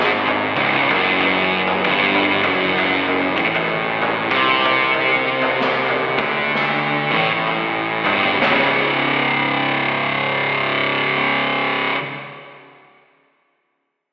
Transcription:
Already playing: G#1 G#2
0.00 snare
0.27 floor tom, mid tom
0.56 C#1 C#2, kick
0.74 mid tom
0.90 F#1 F#2, kick, floor tom
1.21 floor tom
1.67 floor tom
1.84 G1 G2, kick
2.14 floor tom
2.43 F#1 F#2, kick, floor tom
2.78 floor tom, mid tom
3.08 floor tom
3.36 A1 A2, kick
3.55 floor tom
4.02 floor tom, mid tom
4.30 C2 C3, kick
4.48 mid tom
4.66 kick, floor tom
4.94 floor tom
5.42 floor tom
5.61 snare
5.89 floor tom
6.18 D2 D3, kick, floor tom, mid tom
6.55 snare
7.12 A1 A2, high tom
7.30 high tom
7.47 mid tom
8.05 G1 G2, floor tom
8.23 floor tom
8.39 C#1 C#2 G#2, snare
8.43 C#3

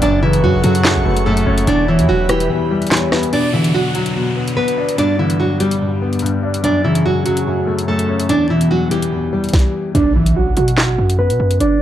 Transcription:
0.02 F#1 F#2 D4 A4 C#5 D5 F#5 C#6, closed hi-hat
0.22 C#3 E3 E4 B4
0.33 closed hi-hat
0.43 F#2 F#3 F#4
0.54 F#1
0.64 F#2 F#3 F#4 A4, closed hi-hat
0.75 closed hi-hat
0.84 F#2, snare, clap
0.96 A1
1.05 F#1 A3 B4
1.17 closed hi-hat
1.26 F#2 A3 A4
1.37 closed hi-hat
1.47 F#1 C#4 C#5
1.58 closed hi-hat
1.67 E1 E2 D4 G4 B4 D5 E5 B5, closed hi-hat
1.88 B2 E3 E4 C#5
1.99 E2, closed hi-hat
2.09 E1 E2 F#3 F#4
2.29 E3 G3 G4 B4, cross-stick, closed hi-hat
2.40 closed hi-hat
2.50 E2
2.71 G3
2.82 closed hi-hat
2.87 closed hi-hat
2.91 E2 C#5, snare, clap, closed hi-hat
2.97 closed hi-hat
3.12 B3 B4, cross-stick, snare
3.23 closed hi-hat
3.33 B2 B3 D4 F#4 D5, closed hi-hat, downlifter
3.53 D3 E3 E4
3.64 closed hi-hat
3.74 B2 F#3 F#4
3.95 F#3 F#4, closed hi-hat
4.06 closed hi-hat
4.16 B2
4.36 B3
4.48 closed hi-hat
4.57 B2 B3 B4
4.68 closed hi-hat
4.78 D4
4.89 closed hi-hat
4.98 G2 G3 B3 D4 D5, closed hi-hat
5.19 D3 E3 E4
5.30 closed hi-hat
5.40 G2 F#3 F#4
5.60 G3 G4, closed hi-hat
5.71 closed hi-hat
5.81 G2
6.02 B3
6.13 closed hi-hat
6.19 G2, closed hi-hat
6.26 closed hi-hat
6.43 D4
6.54 closed hi-hat
6.64 F#2 F#3 A3 C#4 D4 D5, closed hi-hat
6.84 C#3 E3 E4
6.95 closed hi-hat
7.05 F#2 F#3 F#4
7.26 F#3 F#4, closed hi-hat
7.37 closed hi-hat
7.47 F#2
7.67 A3
7.79 closed hi-hat
7.88 F#2 A3 A4
7.99 closed hi-hat
8.09 C#4
8.20 closed hi-hat
8.29 E2 E3 G3 B3 D4 D5, closed hi-hat
8.50 B2 E3 E4
8.61 closed hi-hat
8.71 E2 F#3 F#4
8.91 E3 G3 G4, closed hi-hat
9.02 closed hi-hat
9.12 E2
9.33 G3
9.44 closed hi-hat
9.49 closed hi-hat
9.54 kick, snare, closed hi-hat
9.59 closed hi-hat
9.95 B1 D4 D5, closed hi-hat, impact
10.16 E3 E4
10.26 closed hi-hat
10.36 F#3 F#4
10.57 B2 F#3 F#4, closed hi-hat
10.68 closed hi-hat
10.78 snare, clap
10.98 F#2
11.10 closed hi-hat
11.19 B3 B4
11.30 B2, closed hi-hat
11.40 F#2
11.51 closed hi-hat
11.60 G1 D4 D5, closed hi-hat

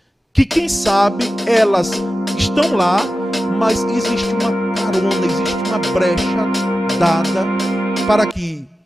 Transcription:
0.50 G3, closed hi-hat
0.60 F4
0.68 C4
0.86 A#4, closed hi-hat
1.21 closed hi-hat
1.38 closed hi-hat
1.56 closed hi-hat
1.92 closed hi-hat
2.27 closed hi-hat
2.62 closed hi-hat
2.80 closed hi-hat
2.98 closed hi-hat
3.33 closed hi-hat
3.69 closed hi-hat
4.05 closed hi-hat
4.23 closed hi-hat
4.40 closed hi-hat
4.76 closed hi-hat
4.93 closed hi-hat
5.11 closed hi-hat
5.29 closed hi-hat
5.45 closed hi-hat
5.65 closed hi-hat
5.83 closed hi-hat
6.18 closed hi-hat
6.54 closed hi-hat
6.89 closed hi-hat
7.06 closed hi-hat
7.24 closed hi-hat
7.60 closed hi-hat
7.96 closed hi-hat

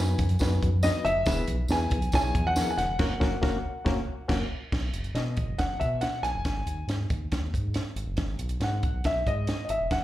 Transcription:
Already playing: F#2 B3 D#4 F#4 B4 G#5
0.18 F#2, kick, closed hi-hat, muted conga, high conga, low conga
0.29 closed hi-hat
0.39 F#2 B3 D#4 F#4 B4, kick, snare, tambourine
0.62 F#2, kick, closed hi-hat, muted conga, high conga
0.83 B3 D#4 F#4 B4 D#5, snare, tambourine, high conga
1.05 F#1 E5, closed hi-hat, muted conga, low conga
1.16 F#1
1.26 E1 E3 B3 E4 G#4 B4, kick, snare, tambourine, low conga
1.47 B1, closed hi-hat, high conga
1.68 E2 B3 E4 G#4 B4 G#5, snare, tambourine, muted conga
1.90 B1, kick, closed hi-hat, muted conga, high conga, low conga
2.02 closed hi-hat
2.12 B1 B3 E4 G#4 C#5 G#5, kick, snare, tambourine
2.34 E2, kick, closed hi-hat, high conga
2.47 F#5
2.56 B3 E4 G#4 A#4, snare, tambourine, muted conga, high conga
2.70 G#5
2.77 E1 F#5, snare, closed hi-hat, low conga
2.88 E1
2.99 F#1 A#3 C#4 F#4 A#4, kick, snare, crash
3.20 F#1 A#3 C#4 F#4 A#4, kick, snare
3.42 F#1 A#3 C#4 F#4 A#4, kick, snare
3.85 F#1 A#3 C#4 F#4 A#4, kick, snare
4.28 F#1 A#3 C#4 F#4, kick, snare, crash
4.72 B1, kick, snare, crash
4.93 F#1, closed hi-hat
5.04 closed hi-hat
5.14 B2 D#5, snare, closed hi-hat
5.37 F#1, kick, closed hi-hat
5.58 F#1 F#5, kick, snare, closed hi-hat
5.80 B2 E5, kick, closed hi-hat
6.01 F#5, snare, closed hi-hat
6.23 B1 G#5, snare, closed hi-hat
6.34 F#1
6.45 G#1, kick, snare, closed hi-hat
6.66 D#2, closed hi-hat
6.87 G#2, snare, closed hi-hat
7.10 D#2, kick, closed hi-hat
7.32 D#2, kick, snare, closed hi-hat
7.54 G#2, kick, closed hi-hat
7.74 snare, closed hi-hat
7.95 G#1, closed hi-hat
8.06 F#1
8.17 G#1, kick, snare, closed hi-hat
8.39 B1, closed hi-hat
8.49 closed hi-hat
8.60 G#2 F#5, snare, closed hi-hat
8.83 B1, kick, closed hi-hat
9.04 B1 E5, kick, snare, closed hi-hat
9.27 G#2 D#5, kick, closed hi-hat
9.47 snare, closed hi-hat
9.65 D#5
9.69 G#1 E5, closed hi-hat
9.80 E1
9.91 F#1 F#5, kick, snare, closed hi-hat

